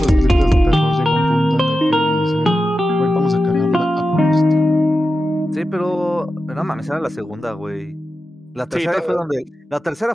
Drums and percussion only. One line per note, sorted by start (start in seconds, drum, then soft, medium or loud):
0.03 closed hi-hat medium
0.08 kick medium
0.08 closed hi-hat medium
0.30 kick medium
0.30 closed hi-hat medium
0.41 closed hi-hat soft
0.52 kick medium
0.52 closed hi-hat medium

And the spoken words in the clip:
las películas de terror llega un punto en el que dicen, güey, vamos a cagarla a propósito, güey. Sí, pero no mames, era la segunda, güey. La tercera fue donde, la tercera